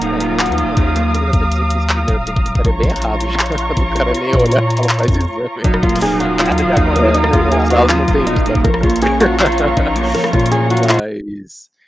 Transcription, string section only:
0.00 2.62 F#3 medium
0.00 2.61 F5 medium
0.00 2.61 A#5 medium
0.00 2.61 D#6 medium
2.65 5.62 F4 medium
2.65 5.62 C#5 medium
2.65 5.62 A#5 medium
2.65 5.62 C#6 medium
5.65 8.62 F#3 medium
5.65 8.62 F5 medium
5.65 8.62 A#5 medium
5.65 8.62 D#6 medium
8.64 11.00 F4 medium
8.64 11.00 C#5 medium
8.64 11.00 A#5 medium
8.64 11.00 C#6 medium

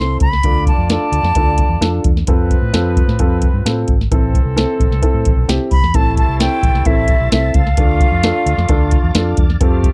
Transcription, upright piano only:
0.00 0.24 C4 medium
0.00 0.24 E4 medium
0.00 0.24 A4 medium
0.44 0.70 D4 medium
0.44 0.70 F4 medium
0.44 0.70 A4 medium
0.90 1.15 D4 medium
0.90 1.16 F4 medium
0.90 1.16 A4 medium
1.36 1.61 D4 medium
1.36 1.62 F4 medium
1.36 1.62 A4 medium
1.81 2.07 D4 medium
1.81 2.07 F4 medium
1.81 2.07 A4 medium
2.28 2.53 C4 medium
2.28 2.53 F4 medium
2.28 2.54 A4 medium
2.73 2.99 C4 medium
2.73 2.99 F4 medium
2.73 2.99 A4 medium
3.20 3.45 C4 medium
3.20 3.45 F4 medium
3.20 3.45 A4 medium
3.66 3.91 C4 medium
3.66 3.91 F4 medium
3.66 3.91 A4 medium
4.12 4.37 C4 medium
4.12 4.37 E4 medium
4.12 4.37 A4 medium
4.57 4.82 C4 medium
4.57 4.82 E4 medium
4.57 4.82 A4 loud
5.02 5.28 C4 medium
5.02 5.28 E4 medium
5.02 5.28 A4 medium
5.48 5.74 C4 medium
5.48 5.74 E4 medium
5.48 5.74 G4 medium
5.95 6.20 C4 medium
5.95 6.20 E4 medium
5.95 6.20 A4 medium
6.40 6.66 C4 medium
6.40 6.66 E4 medium
6.40 6.66 A4 medium
6.86 7.12 C4 medium
6.86 7.12 E4 medium
6.86 7.12 A4 medium
7.32 7.58 C4 medium
7.32 7.58 E4 medium
7.32 7.58 A4 medium
7.78 8.03 D4 medium
7.78 8.03 F4 medium
7.78 8.03 A4 medium
8.24 8.49 D4 medium
8.24 8.49 F4 medium
8.24 8.49 A4 medium
8.69 8.95 D4 medium
8.69 8.95 F4 medium
8.69 8.95 A4 loud
9.15 9.41 D4 medium
9.15 9.41 F4 medium
9.15 9.41 A4 medium
9.61 9.86 C4 medium
9.61 9.87 F4 medium
9.61 9.87 A4 medium

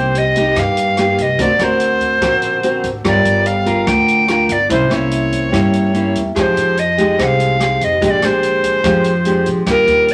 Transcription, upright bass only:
0.00 0.52 C2 medium
0.56 1.14 G2 medium
1.18 1.37 C2 medium
1.39 1.58 D2 loud
1.59 2.17 D2 medium
2.21 2.79 A#1 medium
2.84 3.03 G#1 medium
3.05 3.24 G1 loud
3.25 3.83 G1 medium
3.87 4.45 D2 loud
4.49 4.68 G1 medium
4.70 4.89 C2 loud
4.90 5.48 C2 medium
5.53 6.11 G2 loud
6.15 6.34 E2 medium
6.36 6.55 F2 medium
6.56 7.14 F2 medium
7.19 7.77 C2 medium
7.81 8.00 F2 medium
8.02 8.21 A#1 medium
8.22 8.80 A#1 medium
8.84 9.42 F2 medium
9.46 9.65 A#1 medium
9.67 9.86 D#2 loud
9.87 10.14 D#2 medium

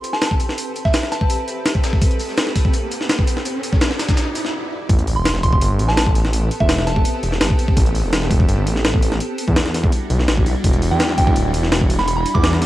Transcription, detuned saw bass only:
4.89 5.15 A1 loud
5.17 5.60 E1 medium
5.61 5.80 G1 loud
5.79 6.49 A1 medium
6.60 7.04 E1 medium
7.23 7.39 E1 medium
7.41 7.49 G1 medium
7.77 8.02 A1 loud
8.04 8.47 E1 medium
8.49 8.68 G1 loud
8.67 9.19 A1 medium
9.48 9.91 E2 medium
10.10 10.26 B1 medium
10.28 10.47 A1 medium
10.46 10.54 B1 medium
10.64 10.90 E1 loud
10.91 11.35 E2 medium
11.36 11.55 D1 loud
11.54 12.24 E1 medium
12.35 12.66 E2 medium

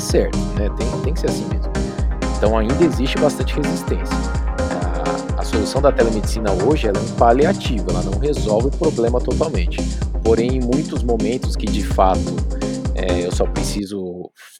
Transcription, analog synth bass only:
0.33 0.74 F1 medium
0.80 0.88 A#1 loud
1.75 1.83 A#1 medium
1.99 2.14 A#1 loud
2.22 2.63 A#1 medium
2.69 2.77 D#2 loud
4.11 4.52 A#1 medium
4.58 4.66 D#2 loud
5.53 5.61 D#2 medium
5.76 5.92 F1 loud
6.00 6.41 F1 medium
6.48 6.55 A#1 loud
7.89 8.30 F1 medium
8.36 8.44 A#1 loud
9.31 9.39 C2 medium
9.54 9.70 A#1 loud
9.78 10.19 A#1 medium
10.25 10.33 D#2 loud
11.67 12.08 A#1 medium
12.14 12.22 D#2 loud
13.09 13.17 D#2 medium
13.32 13.48 F1 loud
13.56 13.79 F1 medium

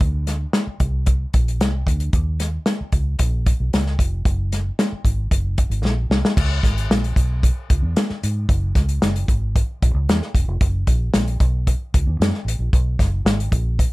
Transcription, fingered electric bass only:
0.01 0.45 D2 loud
0.67 muted fingered electric bass stroke soft
0.80 1.24 C2 medium
1.34 1.61 A#1 medium
1.61 1.83 C2 medium
1.86 2.09 D2 medium
2.13 2.57 D#2 medium
2.81 muted fingered electric bass stroke soft
2.93 3.15 C#2 medium
3.19 3.52 A#1 medium
3.60 3.71 B1 medium
3.74 3.95 C#2 medium
3.99 4.21 F1 medium
4.26 4.69 F#1 loud
4.92 muted fingered electric bass stroke soft
5.05 5.27 G#1 medium
5.32 5.64 F#1 medium
5.70 5.81 G#1 medium
5.83 6.06 A#1 medium
6.10 6.21 C2 medium
6.37 6.59 C#2 loud
6.63 6.85 G#1 medium
6.90 7.12 A#1 medium
7.16 7.49 B1 medium
7.70 7.81 C#2 medium
7.82 7.94 E2 medium
8.11 muted fingered electric bass stroke soft
8.24 8.45 G#2 medium
8.49 8.71 F#1 loud
8.76 8.98 C#2 medium
9.03 9.25 F#1 loud
9.28 9.61 G#1 medium
9.82 9.93 A#1 medium
9.94 10.06 C#2 loud
10.09 10.19 E2 loud
10.35 10.46 E1 medium
10.48 10.59 F1 medium
10.61 10.83 F#1 loud
10.87 11.09 A#1 medium
11.14 11.36 A#1 loud
11.41 11.73 B1 medium
11.94 12.05 C#2 medium
12.06 12.17 D#2 medium
12.20 12.31 F#2 medium
12.45 12.56 A1 medium
12.59 12.70 A#1 medium
12.73 12.95 B1 loud
12.99 13.21 F#1 medium
13.25 13.47 G#1 medium
13.52 13.84 A#1 medium

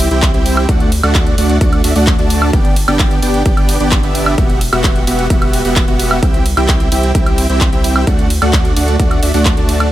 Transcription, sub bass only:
0.11 0.32 C2 loud
0.34 0.67 C2 loud
0.69 1.01 D2 medium
1.03 1.36 D2 loud
1.38 1.59 D2 loud
1.61 1.82 D2 loud
1.84 1.93 D2 loud
1.96 2.17 D2 medium
2.19 2.51 D2 loud
2.53 2.86 G1 loud
2.88 3.20 G1 medium
3.23 3.43 G1 loud
3.46 3.78 G1 loud
3.80 4.01 G1 medium
4.03 4.36 G1 loud
4.38 4.70 E1 medium
4.73 5.05 E1 loud
5.07 5.28 E1 loud
5.30 5.63 E1 loud
5.65 5.86 E1 loud
5.88 6.20 E1 loud
6.23 6.55 C2 medium
6.57 6.90 C2 loud
6.92 7.13 C2 medium
7.15 7.47 C2 loud
7.50 7.70 C2 medium
7.73 8.05 C2 loud
8.07 8.40 D2 loud
8.42 8.74 D2 medium
8.77 8.97 D2 loud
9.00 9.20 D2 loud
9.23 9.32 D2 loud
9.34 9.55 D2 loud
9.57 9.90 D2 loud

